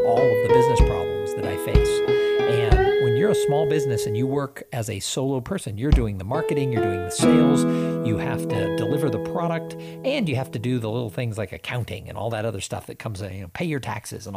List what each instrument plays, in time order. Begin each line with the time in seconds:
Already playing: steel-string acoustic guitar E3 G#3 B3 E4 B4
0.17 steel-string acoustic guitar B4
0.49 steel-string acoustic guitar A#4
0.79 steel-string acoustic guitar E3 G#4, kick
1.43 steel-string acoustic guitar E4
1.74 steel-string acoustic guitar E3 G#4, kick
2.08 steel-string acoustic guitar G#4
2.39 steel-string acoustic guitar G4
2.70 steel-string acoustic guitar E3 G4, kick
2.89 steel-string acoustic guitar G#4
5.92 steel-string acoustic guitar F3, kick
6.34 steel-string acoustic guitar A4
6.76 steel-string acoustic guitar F4
7.19 steel-string acoustic guitar E3 G#3 B3 E4
8.50 steel-string acoustic guitar B4
8.55 steel-string acoustic guitar G#5